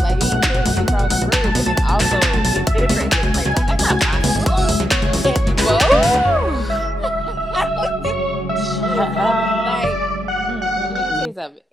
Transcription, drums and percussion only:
0.10 closed hi-hat
0.21 open hi-hat
0.32 high conga
0.43 kick, clap, closed hi-hat
0.54 closed hi-hat
0.66 open hi-hat, high conga
0.77 closed hi-hat
0.88 kick, closed hi-hat
0.99 closed hi-hat
1.10 open hi-hat, high conga
1.22 closed hi-hat
1.33 kick, clap, closed hi-hat
1.44 closed hi-hat, high conga
1.55 open hi-hat
1.66 closed hi-hat
1.77 kick, closed hi-hat
1.89 closed hi-hat
2.00 clap, open hi-hat
2.11 closed hi-hat
2.22 kick, clap, closed hi-hat
2.33 closed hi-hat, high conga
2.45 open hi-hat
2.56 closed hi-hat
2.67 kick, closed hi-hat
2.78 closed hi-hat
2.89 open hi-hat, high conga
3.01 closed hi-hat
3.12 kick, clap, closed hi-hat
3.23 closed hi-hat, high conga
3.34 open hi-hat
3.45 closed hi-hat
3.57 kick, closed hi-hat
3.68 closed hi-hat
3.79 open hi-hat
3.90 closed hi-hat, high conga
4.01 kick, clap, closed hi-hat
4.13 closed hi-hat
4.24 open hi-hat, high conga
4.35 closed hi-hat
4.46 kick, closed hi-hat
4.57 closed hi-hat
4.69 open hi-hat, high conga
4.80 closed hi-hat
4.91 kick, clap, closed hi-hat
5.02 closed hi-hat, high conga
5.13 open hi-hat
5.25 closed hi-hat
5.36 kick, closed hi-hat
5.47 closed hi-hat, high conga
5.58 clap, open hi-hat
5.69 closed hi-hat
5.80 kick, clap, closed hi-hat
5.92 closed hi-hat, high conga
6.03 open hi-hat
6.14 closed hi-hat

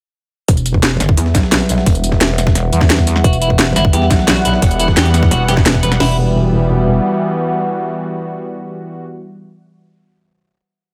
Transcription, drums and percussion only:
0.48 kick, closed hi-hat
0.57 closed hi-hat, tambourine
0.66 closed hi-hat, tambourine
0.74 kick
0.83 snare, closed hi-hat
1.00 snare, closed hi-hat, tambourine
1.09 kick
1.17 closed hi-hat
1.26 snare
1.35 kick, snare, closed hi-hat, tambourine
1.43 snare
1.52 snare, closed hi-hat
1.61 snare, tambourine
1.69 snare, closed hi-hat, tambourine
1.78 snare
1.86 kick, closed hi-hat, open hi-hat
1.95 closed hi-hat, tambourine
2.04 closed hi-hat, tambourine
2.12 kick, snare
2.21 snare, closed hi-hat
2.30 snare
2.38 snare, closed hi-hat, tambourine
2.47 kick, snare
2.55 snare, closed hi-hat
2.73 closed hi-hat, tambourine
2.81 kick, snare
2.90 snare, closed hi-hat
2.98 kick, snare, tambourine
3.07 snare, closed hi-hat, tambourine
3.16 snare
3.24 kick, closed hi-hat
3.33 closed hi-hat, tambourine
3.42 closed hi-hat, tambourine
3.50 kick
3.59 snare, closed hi-hat
3.76 snare, closed hi-hat, tambourine
3.85 kick
3.93 closed hi-hat
4.02 snare
4.11 kick, snare, closed hi-hat, tambourine
4.19 snare
4.28 snare, closed hi-hat
4.36 snare, tambourine
4.45 snare, closed hi-hat, tambourine
4.54 snare
4.62 kick, closed hi-hat, open hi-hat
4.71 closed hi-hat, tambourine
4.79 closed hi-hat, tambourine
4.88 kick, snare
4.97 snare, closed hi-hat
5.05 snare, closed hi-hat
5.14 snare, closed hi-hat, tambourine
5.23 kick, snare
5.31 snare, closed hi-hat
5.48 snare, closed hi-hat, tambourine
5.57 kick, snare
5.66 snare, closed hi-hat
5.74 kick, snare, tambourine
5.83 snare, closed hi-hat, tambourine
5.92 snare, closed hi-hat
6.00 snare, crash

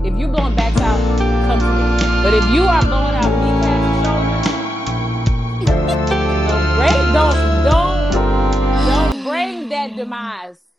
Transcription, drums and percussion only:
0.37 snare, closed hi-hat
0.58 snare
0.78 kick, closed hi-hat, crash
1.18 closed hi-hat
1.60 closed hi-hat
1.99 snare, closed hi-hat
2.42 closed hi-hat
2.81 kick, closed hi-hat
3.23 closed hi-hat
3.63 closed hi-hat
4.05 closed hi-hat
4.43 snare, closed hi-hat
4.87 closed hi-hat
5.26 kick, closed hi-hat
5.67 kick, closed hi-hat
6.07 closed hi-hat
6.49 closed hi-hat
6.88 snare, closed hi-hat
7.31 closed hi-hat
7.71 kick, closed hi-hat
8.12 closed hi-hat
8.53 closed hi-hat
8.95 closed hi-hat

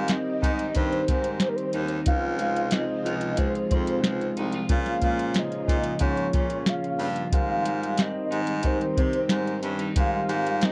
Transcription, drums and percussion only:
0.08 snare, closed hi-hat
0.43 kick, closed hi-hat
0.59 closed hi-hat
0.75 kick, closed hi-hat
0.92 closed hi-hat
1.08 kick, closed hi-hat
1.24 closed hi-hat
1.40 snare, closed hi-hat
1.58 closed hi-hat
1.73 closed hi-hat
1.88 closed hi-hat
2.06 kick, closed hi-hat
2.39 closed hi-hat
2.56 closed hi-hat
2.71 snare, closed hi-hat
3.06 closed hi-hat
3.21 closed hi-hat
3.37 kick, closed hi-hat
3.55 closed hi-hat
3.71 kick, closed hi-hat
3.87 closed hi-hat
4.04 snare, closed hi-hat
4.21 closed hi-hat
4.37 closed hi-hat
4.52 closed hi-hat
4.69 kick, closed hi-hat
4.86 snare, closed hi-hat
5.02 kick, closed hi-hat
5.19 closed hi-hat
5.34 snare, closed hi-hat
5.52 closed hi-hat
5.68 kick, closed hi-hat
5.84 closed hi-hat
5.99 kick, closed hi-hat
6.17 closed hi-hat
6.33 kick, closed hi-hat
6.50 closed hi-hat
6.66 snare, closed hi-hat
6.84 closed hi-hat
6.99 open hi-hat
7.16 closed hi-hat
7.32 kick, closed hi-hat
7.66 closed hi-hat
7.83 closed hi-hat
7.98 snare, closed hi-hat
8.32 closed hi-hat
8.47 closed hi-hat
8.63 kick, closed hi-hat
8.81 closed hi-hat
8.97 kick, closed hi-hat
9.13 closed hi-hat
9.29 snare, closed hi-hat
9.47 closed hi-hat
9.63 closed hi-hat
9.79 closed hi-hat
9.96 kick, closed hi-hat
10.29 closed hi-hat
10.47 closed hi-hat
10.61 snare, closed hi-hat

